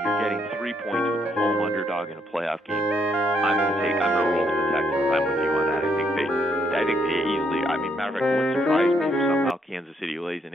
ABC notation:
X:1
M:3/4
L:1/16
Q:1/4=133
K:Ablyd
V:1 name="Flute"
c'2 z6 _d'2 z2 | c'2 z8 z2 | [K:Dblyd] c'12 | c'4 c'4 b4 |
b4 b4 f'4 | e'4 e'6 z2 | c3 d e f2 e d3 c |]
V:2 name="Oboe"
a2 z6 g2 z2 | a2 z8 z2 | [K:Dblyd] a12 | a4 a4 b2 a2 |
g4 g4 a4 | b4 b6 z2 | C3 D E F2 E D3 C |]
V:3 name="Clarinet"
f3 e d3 c B3 _d | c6 z6 | [K:Dblyd] c2 e2 f2 g2 f2 e2 | f2 d2 c4 d3 B- |
B3 A G3 F G2 A2 | A4 G4 z4 | C3 D E F2 E D3 C |]
V:4 name="French horn"
E2 z6 _D2 z2 | E2 z8 z2 | [K:Dblyd] E12 | F4 F4 F4 |
E4 E2 D2 C2 D2 | E4 E D3 C B,3 | C3 D E F2 E D3 C |]
V:5 name="Bassoon" clef=bass
A,,4 z4 B,,4 | A,,4 z8 | [K:Dblyd] A,,8 G,,4 | F,,4 E,,4 D,,4 |
E,,4 G,,4 F,,4 | E,,8- E,,2 z2 | C,3 D, E, F,2 E, D,3 C, |]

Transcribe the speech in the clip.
You're getting three points with a home underdog in a playoff game. I'm going to take. I'm going to roll with the Texans. I'm with you on that. I think they. I think they easily. I mean, matter of fact, it wouldn't surprise me if somehow Kansas City lays an